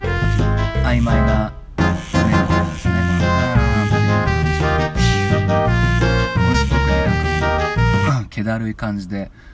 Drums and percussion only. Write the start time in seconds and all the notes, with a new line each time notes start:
0.04 cowbell, long guiro
0.22 high conga
0.39 high conga, short guiro
0.57 short guiro
0.74 cowbell, high conga, long guiro
1.09 high conga, short guiro
1.26 high conga, short guiro
1.78 high conga, high timbale, long guiro
2.14 high conga, high timbale, long guiro
2.31 high conga, high timbale, long guiro
2.49 high conga, high timbale, long guiro
2.85 high conga, low conga, long guiro
3.20 high conga, short guiro
3.38 short guiro
3.55 low conga, long guiro
3.74 high conga
3.90 high conga, low conga, short guiro
4.08 short guiro
4.25 high conga, low conga, long guiro
4.43 high conga
4.60 high conga, short guiro
4.78 high conga, short guiro
4.95 low conga, long guiro
5.13 high conga
5.30 high conga, low conga, short guiro
5.48 short guiro
5.65 high conga, long guiro
5.83 high conga
6.01 high conga, short guiro
6.18 short guiro
6.35 low conga, long guiro
6.53 high conga
6.71 high conga, short guiro
6.88 short guiro
7.05 high conga, low conga, long guiro
7.24 high conga
7.40 high conga, short guiro
7.58 short guiro
7.76 high conga, long guiro
7.94 low conga